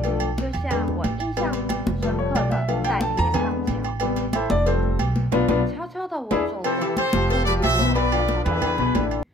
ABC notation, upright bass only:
X:1
M:4/4
L:1/8
Q:1/4=182
K:Am
V:1 name="Upright bass" clef=bass
B,,,3 E,,3 A,,,2- | A,,,3 F,,,3 B,,,2- | B,,,3 E,,3 A,,,2- | A,,,3 F,,,3 B,,,2 |
B,,, B,,, z4 E,, z | z3 F,,,3 B,,,2- | B,,,3 E,,2 B,,, A,,,2 |]